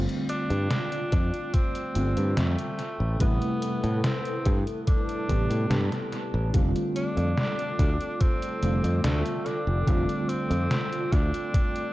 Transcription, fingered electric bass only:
0, 0, Header, 1, 2, 480
1, 0, Start_track
1, 0, Tempo, 833333
1, 1849, Time_signature, 4, 2, 24, 8
1, 6869, End_track
2, 0, Start_track
2, 0, Title_t, "Fingered electric bass"
2, 0, Program_c, 0, 33
2, 290, Note_on_c, 0, 43, 90
2, 386, Note_off_c, 0, 43, 0
2, 647, Note_on_c, 0, 41, 81
2, 749, Note_off_c, 0, 41, 0
2, 1127, Note_on_c, 0, 31, 87
2, 1229, Note_off_c, 0, 31, 0
2, 1251, Note_on_c, 0, 43, 84
2, 1347, Note_off_c, 0, 43, 0
2, 1368, Note_on_c, 0, 41, 86
2, 1469, Note_off_c, 0, 41, 0
2, 1729, Note_on_c, 0, 33, 93
2, 1826, Note_off_c, 0, 33, 0
2, 1847, Note_on_c, 0, 33, 98
2, 1949, Note_off_c, 0, 33, 0
2, 2211, Note_on_c, 0, 45, 91
2, 2307, Note_off_c, 0, 45, 0
2, 2568, Note_on_c, 0, 43, 87
2, 2669, Note_off_c, 0, 43, 0
2, 3048, Note_on_c, 0, 33, 90
2, 3149, Note_off_c, 0, 33, 0
2, 3169, Note_on_c, 0, 45, 82
2, 3266, Note_off_c, 0, 45, 0
2, 3285, Note_on_c, 0, 43, 91
2, 3388, Note_off_c, 0, 43, 0
2, 3651, Note_on_c, 0, 33, 93
2, 3747, Note_off_c, 0, 33, 0
2, 3768, Note_on_c, 0, 29, 95
2, 3869, Note_off_c, 0, 29, 0
2, 4130, Note_on_c, 0, 41, 89
2, 4226, Note_off_c, 0, 41, 0
2, 4488, Note_on_c, 0, 38, 81
2, 4589, Note_off_c, 0, 38, 0
2, 4968, Note_on_c, 0, 29, 84
2, 5069, Note_off_c, 0, 29, 0
2, 5090, Note_on_c, 0, 41, 86
2, 5186, Note_off_c, 0, 41, 0
2, 5207, Note_on_c, 0, 38, 86
2, 5309, Note_off_c, 0, 38, 0
2, 5570, Note_on_c, 0, 29, 95
2, 5666, Note_off_c, 0, 29, 0
2, 5687, Note_on_c, 0, 29, 93
2, 5789, Note_off_c, 0, 29, 0
2, 6051, Note_on_c, 0, 41, 90
2, 6146, Note_off_c, 0, 41, 0
2, 6407, Note_on_c, 0, 38, 84
2, 6509, Note_off_c, 0, 38, 0
2, 6869, End_track
0, 0, End_of_file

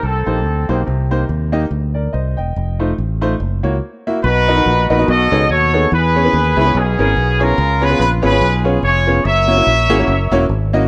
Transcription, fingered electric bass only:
0, 0, Header, 1, 2, 480
1, 0, Start_track
1, 0, Tempo, 421053
1, 994, Time_signature, 4, 2, 24, 8
1, 5312, Tempo, 416956
1, 12465, End_track
2, 0, Start_track
2, 0, Title_t, "Fingered electric bass"
2, 0, Program_c, 0, 33
2, 34, Note_on_c, 0, 36, 86
2, 268, Note_off_c, 0, 36, 0
2, 304, Note_on_c, 0, 34, 78
2, 506, Note_off_c, 0, 34, 0
2, 506, Note_on_c, 0, 38, 79
2, 744, Note_off_c, 0, 38, 0
2, 785, Note_on_c, 0, 35, 88
2, 961, Note_off_c, 0, 35, 0
2, 997, Note_on_c, 0, 36, 88
2, 1404, Note_off_c, 0, 36, 0
2, 1472, Note_on_c, 0, 39, 87
2, 1882, Note_off_c, 0, 39, 0
2, 1945, Note_on_c, 0, 38, 83
2, 2358, Note_off_c, 0, 38, 0
2, 2438, Note_on_c, 0, 36, 80
2, 2672, Note_off_c, 0, 36, 0
2, 2718, Note_on_c, 0, 28, 76
2, 2889, Note_off_c, 0, 28, 0
2, 2922, Note_on_c, 0, 29, 84
2, 3328, Note_off_c, 0, 29, 0
2, 3401, Note_on_c, 0, 33, 83
2, 3807, Note_off_c, 0, 33, 0
2, 3874, Note_on_c, 0, 30, 84
2, 4109, Note_off_c, 0, 30, 0
2, 4145, Note_on_c, 0, 37, 82
2, 4321, Note_off_c, 0, 37, 0
2, 4832, Note_on_c, 0, 35, 105
2, 5238, Note_off_c, 0, 35, 0
2, 5312, Note_on_c, 0, 34, 108
2, 5547, Note_off_c, 0, 34, 0
2, 5590, Note_on_c, 0, 34, 106
2, 5763, Note_off_c, 0, 34, 0
2, 5797, Note_on_c, 0, 35, 114
2, 6031, Note_off_c, 0, 35, 0
2, 6071, Note_on_c, 0, 37, 105
2, 6244, Note_off_c, 0, 37, 0
2, 6275, Note_on_c, 0, 39, 89
2, 6683, Note_off_c, 0, 39, 0
2, 6761, Note_on_c, 0, 40, 105
2, 7167, Note_off_c, 0, 40, 0
2, 7237, Note_on_c, 0, 39, 111
2, 7471, Note_off_c, 0, 39, 0
2, 7509, Note_on_c, 0, 37, 99
2, 7683, Note_off_c, 0, 37, 0
2, 7716, Note_on_c, 0, 35, 116
2, 7950, Note_off_c, 0, 35, 0
2, 7992, Note_on_c, 0, 32, 105
2, 8165, Note_off_c, 0, 32, 0
2, 8196, Note_on_c, 0, 35, 106
2, 8604, Note_off_c, 0, 35, 0
2, 8672, Note_on_c, 0, 37, 118
2, 9081, Note_off_c, 0, 37, 0
2, 9151, Note_on_c, 0, 34, 112
2, 9388, Note_off_c, 0, 34, 0
2, 9432, Note_on_c, 0, 32, 97
2, 9605, Note_off_c, 0, 32, 0
2, 9632, Note_on_c, 0, 35, 99
2, 10041, Note_off_c, 0, 35, 0
2, 10109, Note_on_c, 0, 29, 102
2, 10519, Note_off_c, 0, 29, 0
2, 10597, Note_on_c, 0, 30, 106
2, 11003, Note_off_c, 0, 30, 0
2, 11076, Note_on_c, 0, 34, 96
2, 11345, Note_off_c, 0, 34, 0
2, 11345, Note_on_c, 0, 32, 104
2, 11519, Note_off_c, 0, 32, 0
2, 11545, Note_on_c, 0, 30, 98
2, 11782, Note_off_c, 0, 30, 0
2, 11819, Note_on_c, 0, 28, 106
2, 11995, Note_off_c, 0, 28, 0
2, 12027, Note_on_c, 0, 32, 98
2, 12436, Note_off_c, 0, 32, 0
2, 12465, End_track
0, 0, End_of_file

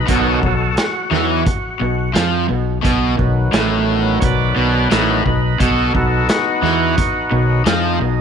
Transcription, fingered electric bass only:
0, 0, Header, 1, 3, 480
1, 0, Start_track
1, 0, Key_signature, 5, "major"
1, 0, Tempo, 689655
1, 56, Time_signature, 4, 2, 24, 8
1, 5708, End_track
2, 0, Start_track
2, 0, Title_t, "Fingered electric bass"
2, 0, Program_c, 0, 33
2, 61, Note_on_c, 0, 35, 92
2, 282, Note_off_c, 0, 35, 0
2, 296, Note_on_c, 0, 35, 82
2, 520, Note_off_c, 0, 35, 0
2, 774, Note_on_c, 0, 40, 92
2, 999, Note_off_c, 0, 40, 0
2, 1260, Note_on_c, 0, 35, 78
2, 1482, Note_off_c, 0, 35, 0
2, 1502, Note_on_c, 0, 41, 97
2, 1723, Note_off_c, 0, 41, 0
2, 1741, Note_on_c, 0, 35, 79
2, 1963, Note_off_c, 0, 35, 0
2, 1981, Note_on_c, 0, 35, 90
2, 2203, Note_off_c, 0, 35, 0
2, 2220, Note_on_c, 0, 35, 81
2, 2442, Note_off_c, 0, 35, 0
2, 2461, Note_on_c, 0, 33, 86
2, 2912, Note_off_c, 0, 33, 0
2, 2938, Note_on_c, 0, 35, 84
2, 3161, Note_off_c, 0, 35, 0
2, 3180, Note_on_c, 0, 35, 91
2, 3402, Note_off_c, 0, 35, 0
2, 3418, Note_on_c, 0, 33, 90
2, 3641, Note_off_c, 0, 33, 0
2, 3657, Note_on_c, 0, 35, 71
2, 3881, Note_off_c, 0, 35, 0
2, 3897, Note_on_c, 0, 35, 81
2, 4121, Note_off_c, 0, 35, 0
2, 4135, Note_on_c, 0, 35, 80
2, 4360, Note_off_c, 0, 35, 0
2, 4609, Note_on_c, 0, 40, 89
2, 4836, Note_off_c, 0, 40, 0
2, 5094, Note_on_c, 0, 35, 78
2, 5319, Note_off_c, 0, 35, 0
2, 5333, Note_on_c, 0, 41, 94
2, 5558, Note_off_c, 0, 41, 0
2, 5569, Note_on_c, 0, 35, 76
2, 5708, Note_off_c, 0, 35, 0
2, 5708, End_track
3, 0, Start_track
3, 0, Title_t, "Muted fingered electric bass strokes"
3, 1019, Note_on_c, 9, 29, 41
3, 1089, Note_off_c, 9, 29, 0
3, 4858, Note_on_c, 9, 29, 42
3, 4927, Note_off_c, 9, 29, 0
3, 5708, End_track
0, 0, End_of_file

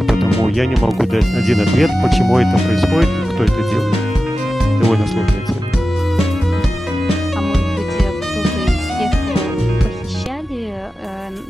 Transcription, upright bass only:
0, 0, Header, 1, 2, 480
1, 0, Start_track
1, 0, Key_signature, 6, "major"
1, 0, Tempo, 452148
1, 1288, Time_signature, 5, 2, 24, 8
1, 10896, End_track
2, 0, Start_track
2, 0, Title_t, "Upright bass"
2, 0, Program_c, 0, 32
2, 90, Note_on_c, 0, 42, 80
2, 505, Note_off_c, 0, 42, 0
2, 567, Note_on_c, 0, 41, 71
2, 775, Note_off_c, 0, 41, 0
2, 809, Note_on_c, 0, 42, 73
2, 1225, Note_off_c, 0, 42, 0
2, 1291, Note_on_c, 0, 42, 84
2, 1914, Note_off_c, 0, 42, 0
2, 2007, Note_on_c, 0, 42, 78
2, 2216, Note_off_c, 0, 42, 0
2, 2250, Note_on_c, 0, 42, 84
2, 3082, Note_off_c, 0, 42, 0
2, 3208, Note_on_c, 0, 42, 79
2, 3625, Note_off_c, 0, 42, 0
2, 3690, Note_on_c, 0, 44, 81
2, 4314, Note_off_c, 0, 44, 0
2, 4411, Note_on_c, 0, 48, 78
2, 4826, Note_off_c, 0, 48, 0
2, 4887, Note_on_c, 0, 44, 80
2, 5304, Note_off_c, 0, 44, 0
2, 5367, Note_on_c, 0, 42, 85
2, 5576, Note_off_c, 0, 42, 0
2, 5610, Note_on_c, 0, 44, 78
2, 6026, Note_off_c, 0, 44, 0
2, 6089, Note_on_c, 0, 41, 95
2, 6714, Note_off_c, 0, 41, 0
2, 6809, Note_on_c, 0, 41, 85
2, 7018, Note_off_c, 0, 41, 0
2, 7050, Note_on_c, 0, 41, 86
2, 7882, Note_off_c, 0, 41, 0
2, 8012, Note_on_c, 0, 41, 81
2, 8427, Note_off_c, 0, 41, 0
2, 8491, Note_on_c, 0, 39, 83
2, 9115, Note_off_c, 0, 39, 0
2, 9211, Note_on_c, 0, 39, 80
2, 9627, Note_off_c, 0, 39, 0
2, 9690, Note_on_c, 0, 39, 77
2, 10106, Note_off_c, 0, 39, 0
2, 10168, Note_on_c, 0, 34, 76
2, 10377, Note_off_c, 0, 34, 0
2, 10413, Note_on_c, 0, 44, 69
2, 10628, Note_off_c, 0, 44, 0
2, 10652, Note_on_c, 0, 42, 76
2, 10867, Note_off_c, 0, 42, 0
2, 10896, End_track
0, 0, End_of_file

